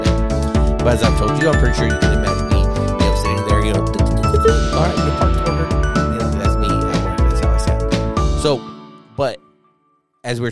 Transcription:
Already playing: A3 C#4 E4
0.05 A1 E4 A4 C#5 E5, kick, snare, clap, closed hi-hat
0.18 A3, closed hi-hat
0.30 C#2 E4 A4 C#5 E5, open hi-hat
0.42 A3, closed hi-hat
0.55 D2 D3 D4 E4 F#4 A4 D5 E5, kick, closed hi-hat
0.67 A3, closed hi-hat
0.79 D2 E4 F#4 A4 D5 E5, closed hi-hat
0.92 F#4, closed hi-hat
1.04 D2 F#4 A4 D5 E5 D6, kick, snare, clap, closed hi-hat
1.16 A5, closed hi-hat
1.28 D3 F#4 A4 D5 E5 E6, closed hi-hat
1.41 F#6 A6, closed hi-hat
1.53 D2 F#4 A4 D5 E5 E6 A6, kick, closed hi-hat
1.65 A5, closed hi-hat
1.77 D2 F#4 A4 D5 E5, closed hi-hat
1.90 F#4 F#6, closed hi-hat
2.02 D2 E4 F#4 A4 D5 E5 F#6, kick, snare, clap, closed hi-hat
2.14 A3, closed hi-hat
2.27 F#1 F#4 A4 D5 E5 D6, open hi-hat
2.39 A3, closed hi-hat
2.51 G1 D3 G3 G4 A4 B4 D5, kick, closed hi-hat
2.64 A3, closed hi-hat
2.76 G1 B3 G4 A4 B4 D5, closed hi-hat
2.88 G4, closed hi-hat
3.00 G1 G4 A4 B4 D5 B5, kick, snare, clap, closed hi-hat
3.12 A5, closed hi-hat
3.25 G2 G4 A4 B4 D5 B5 C#6, closed hi-hat
3.37 G6, closed hi-hat
3.49 A1 A3 C#4 E4 A4 C#5 E5 C#6, kick, closed hi-hat
3.62 A5, closed hi-hat
3.74 A1 E4 A4 C#5 E5, closed hi-hat
3.87 A4, closed hi-hat
3.99 A1 C#4 E4 A4 C#5 E5, kick, closed hi-hat, high tom
4.11 A3, closed hi-hat, mid tom
4.23 C#2 E4 A4 C#5 E5 E6, mid tom, open hi-hat
4.36 A3, closed hi-hat, floor tom
4.48 D2 D3 E3 A3 E4 F#4 D5 F#6, kick, closed hi-hat, crash, downlifter
4.60 A3
4.72 D2 D4 E4 F#4 D5 D6, closed hi-hat
4.85 F#4, closed hi-hat
4.97 D2 E4 F#4 D5 E5 E6, snare, closed hi-hat
5.09 A5
5.21 E2 E4 F#4 D5 D6, kick, closed hi-hat
5.34 closed hi-hat
5.46 D2 E4 F#4 D5 D6, closed hi-hat
5.59 A5
5.71 D2 E4 F#4 D5 E5, kick, closed hi-hat
5.83 F#4 F#6, closed hi-hat
5.95 D2 D4 E4 F#4 D5 E6, snare, closed hi-hat
6.08 A3
6.20 D2 E3 E4 F#4 D5, open hi-hat
6.32 A3, closed hi-hat
6.45 A1 E3 A3 C#4 E4 A4 C#5 E6, kick, closed hi-hat
6.57 A3
6.69 A1 C#4 E4 A4 C#5, closed hi-hat
6.81 A4, closed hi-hat
6.94 A1 E4 A4 C#5 E5, snare, clap, closed hi-hat
7.06 A5
7.18 B1 E4 A4 B4 C#6, kick, closed hi-hat
7.31 closed hi-hat
7.43 A1 E4 A4 C#5 C#6, kick, closed hi-hat
7.55 A5
7.67 A1 E4 A4 C#5 E5, kick, closed hi-hat
7.80 A4, closed hi-hat
7.92 A1 C#4 E4 A4 C#5, snare, clap, closed hi-hat
8.05 A3
8.17 D2 D3 E3 A3 D4 E4 F#4 D6, kick, crash

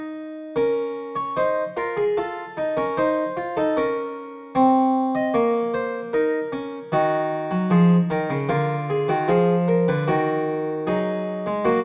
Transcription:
Already playing: D#4
0.56 C#4 A#4
1.16 C#5
1.37 D#4 C5
1.77 F4 A#4
1.97 G#4
2.17 F4 A4
2.57 D#4
2.77 C#4 A#4
2.97 D#4 C5
3.37 F4
3.57 D#4 A4
3.77 C#4 A#4
4.55 C4 C#5
5.15 D#5
5.34 A#3 C#5
5.74 C5
6.13 D#4 A#4
6.52 C#4
6.92 D#3 D#4 F#4
7.51 F#3
7.70 F3 G#4
8.10 D#3 A#4
8.30 C#3
8.49 D3 F4 A#4
8.90 G#4
9.09 D#3 F#4
9.28 F3 F4 G#4
9.68 A#4
9.88 D3 B4
10.08 D#3 F#4 A#4
10.87 F#3 D#4 G#4
11.46 G#3
11.65 F#3 A#3 F#4

